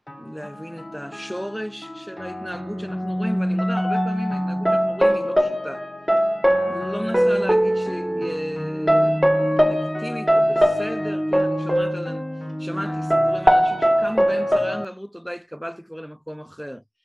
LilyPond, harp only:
<<
  \new Staff \with { instrumentName = "Harp" } { \time 6/8 \key cis \minor \tempo 4. = 57 r2. | r2 e''16 fis''16 a''8 | r2. | r2. |
r2. | r2. | r2. | }
  \new Staff \with { instrumentName = "Harp" } { \clef bass \time 6/8 \key cis \minor cis8 gis8 e'8 gis'4 e'8 | fis,8 cis8 fis8 a4 fis8 | cis8 gis8 e'4 gis'8 gis8 | fis,8 cis8 a4 cis'8 cis8 |
dis8 a8 dis'4 fis'8 a8 | gis,8 dis8 gis4 bis8 dis8 | e,8 b,8 e4 gis8 b,8 | }
>>